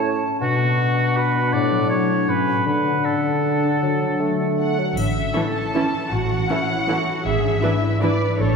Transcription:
0.00 0.24 A2 soft
0.00 0.43 A2 soft
0.00 0.43 C#4 soft
0.00 0.22 E4 soft
0.00 0.42 C#5 soft
0.00 0.37 A5 soft
0.06 0.43 A4 soft
0.23 0.42 E4 soft
0.40 1.54 B2 soft
0.40 1.55 B2 soft
0.40 2.30 D4 soft
0.40 1.18 F#4 medium
0.40 2.34 F#5 soft
0.59 1.54 B3 soft
0.78 1.16 F#4 soft
0.97 1.54 B4 soft
1.17 1.88 F#4 soft
1.17 1.55 B4 medium
1.36 2.08 D4 soft
1.52 2.27 A2 soft
1.52 2.38 A2 soft
1.52 1.89 D5 medium
1.71 3.99 F#3 soft
1.89 2.46 F#4 soft
1.89 2.31 C#5 medium
2.09 2.30 D4 soft
2.29 2.67 A2 soft
2.29 2.65 C#4 soft
2.29 2.66 B4 medium
2.47 2.67 C#4 soft
2.47 3.03 F#4 soft
2.65 3.81 D3 soft
2.65 2.98 D3 soft
2.65 4.75 D4 soft
2.65 3.06 B4 medium
2.65 4.75 F#5 soft
2.84 3.63 D4 soft
3.04 3.78 D3 soft
3.04 3.43 F#4 soft
3.04 4.60 A4 soft
3.24 4.39 D5 soft
3.45 4.18 F#4 soft
3.64 4.78 D4 soft
3.82 4.99 D3 soft
3.82 4.22 F#3 soft
4.00 4.99 F#3 soft
4.19 4.80 A3 soft
4.19 4.58 F#4 soft
4.40 4.99 D5 soft
4.59 4.99 F#4 soft
4.59 4.95 F#5 medium
4.79 4.97 F#3 soft
4.79 4.99 D4 soft
4.97 5.27 A1 soft
4.97 6.11 A2 soft
4.97 5.55 E5 medium
4.97 triangle soft
5.16 5.93 C#4 soft
5.35 5.43 E3 soft
5.35 5.43 C#4 soft
5.35 5.43 E4 soft
5.35 5.43 A4 soft
5.35 6.48 A4 soft
5.35 6.08 A4 soft
5.55 6.68 C#5 soft
5.55 6.11 A5 soft
5.74 5.82 E3 soft
5.74 5.82 C#4 soft
5.74 5.83 E4 soft
5.74 5.83 A4 soft
5.94 7.06 C#4 soft
6.12 6.41 A1 soft
6.12 7.27 A2 soft
6.12 6.49 F#4 soft
6.12 7.25 F#5 medium
6.31 7.27 E3 soft
6.49 6.58 E3 soft
6.49 6.58 C#4 soft
6.49 6.57 E4 soft
6.49 6.88 E4 soft
6.49 6.57 A4 soft
6.49 7.27 A4 soft
6.69 7.27 C#5 soft
6.88 6.97 E3 soft
6.88 6.97 C#4 soft
6.88 6.96 E4 soft
6.88 8.01 E4 soft
6.88 7.26 F#4 soft
6.88 6.96 A4 soft
7.08 7.27 C#4 soft
7.25 7.55 G#1 soft
7.25 8.40 G#2 soft
7.25 7.62 G#4 soft
7.25 8.02 E5 soft
7.44 8.19 D4 soft
7.62 7.71 E3 soft
7.62 7.71 D4 soft
7.62 8.01 E4 soft
7.62 7.70 E4 soft
7.62 8.40 B4 soft
7.62 7.71 B4 soft
7.82 8.40 D5 soft
8.02 8.10 E3 soft
8.02 8.10 D4 soft
8.02 8.56 E4 soft
8.02 8.10 E4 soft
8.02 8.10 B4 soft
8.02 8.39 B4 soft
8.02 8.38 D5 medium
8.21 8.40 D4 soft
8.39 8.56 A1 soft
8.39 8.56 A2 soft
8.39 8.56 A4 soft
8.39 8.56 C#5 medium

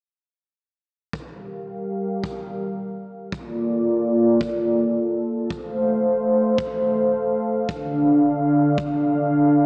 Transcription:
1.13 3.30 G3 medium
1.13 3.30 G4 medium
1.13 3.30 A#4 medium
1.13 3.30 F5 medium
1.13 kick medium
2.24 kick loud
3.32 5.48 A#3 medium
3.32 5.48 F4 medium
3.32 9.66 A4 medium
3.32 5.48 D5 medium
3.32 kick loud
4.41 kick loud
5.50 7.66 A3 medium
5.50 7.66 C5 medium
5.50 9.66 F5 medium
5.50 kick loud
6.58 kick loud
7.68 9.66 D3 medium
7.68 9.66 D4 medium
7.68 kick loud
8.78 kick loud

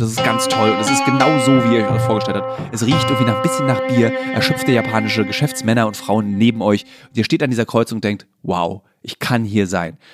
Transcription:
0.17 0.43 C4 medium
0.17 0.50 C4 medium
0.17 darbuka tek medium
0.17 frame drum medium
0.45 0.52 C#4 medium
0.50 0.79 C4 medium
0.50 0.84 C4 medium
0.77 0.86 D#4 medium
0.84 1.19 C#4 medium
0.84 1.20 C#4 medium
0.84 darbuka ka soft
1.18 2.56 C4 medium
1.18 2.53 C4 medium
1.18 darbuka ka soft
1.55 frame drum medium
1.89 darbuka dum medium
1.89 frame drum medium
2.23 darbuka tek medium
2.32 darbuka ka medium
2.40 darbuka tek medium
2.48 darbuka ka medium
2.55 darbuka tek medium
2.55 frame drum medium
2.64 darbuka ka medium
2.74 darbuka tek medium
2.83 darbuka ka medium
2.89 6.73 C4 loud
2.89 7.12 C4 medium
2.89 darbuka dum medium
2.89 frame drum medium

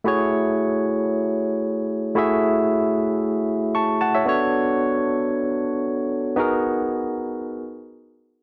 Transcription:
0.04 2.11 A3 medium
0.04 2.12 E4 medium
0.04 2.12 F#4 medium
0.04 2.13 G#4 medium
0.04 2.13 C#5 medium
2.15 4.22 A3 medium
2.15 4.22 E4 medium
2.15 4.23 F#4 medium
2.15 4.23 G#4 medium
2.15 3.72 E5 medium
3.75 4.00 A5 medium
3.75 3.99 C#6 medium
4.01 4.14 F#5 medium
4.01 4.14 A5 medium
4.15 4.28 C#5 medium
4.15 4.39 E5 medium
4.25 6.32 B3 medium
4.25 6.33 D4 medium
4.25 6.33 F#4 medium
4.25 6.34 A4 medium
4.25 6.34 C#5 medium
6.36 8.43 B3 medium
6.36 8.43 D#4 medium
6.36 8.43 F#4 medium
6.36 8.43 G#4 medium
6.36 8.43 A#4 medium

